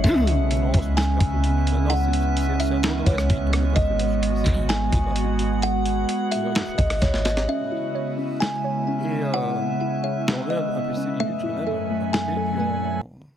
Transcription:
Already playing: E4
0.04 C#2 C#3 G#3 B3 C#4 B4 E5, kick, closed hi-hat
0.27 closed hi-hat
0.39 B1
0.51 closed hi-hat
0.74 C#2, kick, closed hi-hat
0.97 G#5, snare, closed hi-hat
1.20 C#2, kick, closed hi-hat
1.44 closed hi-hat
1.67 closed hi-hat
1.90 C#4 F#5, closed hi-hat
2.13 closed hi-hat
2.37 closed hi-hat
2.60 E5, closed hi-hat
2.83 snare, closed hi-hat
3.06 C#2 C#5, kick, closed hi-hat
3.18 cross-stick
3.30 C#2, kick, closed hi-hat
3.53 cross-stick, closed hi-hat
3.76 G#1 B3 F#4 G#4 D#5 F#5, kick, closed hi-hat
3.99 closed hi-hat
4.23 closed hi-hat
4.46 G#1, kick, closed hi-hat
4.69 G#5, snare, closed hi-hat
4.92 G#1, kick, closed hi-hat
5.16 closed hi-hat
5.39 closed hi-hat
5.62 F#4 F#5, closed hi-hat
5.86 closed hi-hat
6.09 closed hi-hat
6.31 E5, closed hi-hat
6.55 snare, closed hi-hat
6.78 G#1 D#5, kick, closed hi-hat
6.90 cross-stick, closed hi-hat
7.02 G#1 C#5, kick, snare, closed hi-hat
7.14 snare
7.25 D#5, snare, closed hi-hat
7.37 snare
7.48 C#3 G#3 B3 C#4 E4 B4 E5
7.72 E4
7.95 C#5
8.18 C#4
8.40 G#5, snare
8.64 C#5
8.88 C#4
9.34 C#5 F#5
9.81 E4
10.03 C#5 E5
10.28 snare
10.50 D#5
10.97 C#4
11.20 F#2 F#3 A3 E4 A4 E5 F#5 G#5
11.43 E4
11.67 A4
11.91 A3
12.13 G#5, snare
12.37 A4
12.60 A3

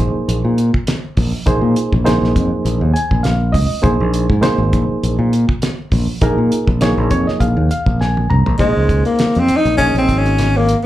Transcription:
Already playing: A#3 D#4 G#4 C5
0.00 A#1
0.15 muted fingered electric bass stroke
0.28 A#1, closed hi-hat
0.45 A#2
0.58 closed hi-hat
0.74 kick
0.87 snare, closed hi-hat
1.17 A#1, kick, open hi-hat
1.46 A#1 A#3 D#4 G#4 C5, kick, closed hi-hat
1.61 A#2
1.76 closed hi-hat
1.93 A#1, kick
2.04 A#3 D#4 G#4 C5, snare, closed hi-hat
2.22 A#1, snare
2.36 F2, kick, closed hi-hat
2.51 muted fingered electric bass stroke
2.65 A#1, closed hi-hat
2.81 D#2
2.94 G#5, muted fingered electric bass stroke, closed hi-hat
3.11 A#1, kick
3.23 F5, snare, closed hi-hat
3.52 C#2 D#5, kick, open hi-hat
3.82 A#1 A#3 D#4 G#4 C5, kick, closed hi-hat
4.00 A#1
4.14 closed hi-hat
4.29 G#2, kick
4.41 A#3 D#4 G#4 C5, muted fingered electric bass stroke, snare, closed hi-hat
4.58 G#1
4.73 A#1, kick, closed hi-hat
4.89 muted fingered electric bass stroke
5.03 A#1, closed hi-hat
5.19 A#2
5.33 closed hi-hat
5.49 kick
5.62 snare, closed hi-hat
5.92 A#1, kick, open hi-hat
6.21 A#1 A#3 D#4 G#4 A#4, kick, closed hi-hat
6.38 A#2
6.52 closed hi-hat
6.67 A#1, kick
6.81 A#3 D#4 G#4 C#5, snare, closed hi-hat
6.98 A#1
7.11 F2 C#5, kick, closed hi-hat
7.27 D#5, muted fingered electric bass stroke, snare
7.40 A#1 F5, kick, closed hi-hat
7.57 D#2
7.71 F5, closed hi-hat
7.86 A#1, kick
8.01 G#5, snare
8.17 high tom
8.30 C2 A#5, mid tom
8.46 A#1, floor tom
8.59 A#1 G#3 A#3 D#4 G#4 C5, kick, closed hi-hat
8.77 C#2
8.89 kick, closed hi-hat
9.05 A#3, closed hi-hat
9.19 snare, closed hi-hat
9.35 F2, closed hi-hat
9.40 C4
9.48 muted fingered electric bass stroke, closed hi-hat
9.57 D#4
9.65 A#1, closed hi-hat
9.77 A#3 C#4 D#4 G#4 D#5, kick, closed hi-hat
9.95 A#1 C4, closed hi-hat
10.09 G#1, kick, closed hi-hat
10.18 C#4
10.26 closed hi-hat
10.38 snare, closed hi-hat
10.57 A#3
10.69 closed hi-hat

